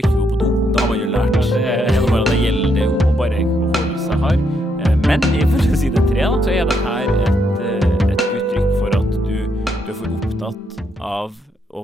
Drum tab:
SD |----r-------r---|----r-------r---|----r-------r---|----r-----------|
BD |o------o--oo----|o------o--oo-oo-|o------o--oo----|o------o--oo----|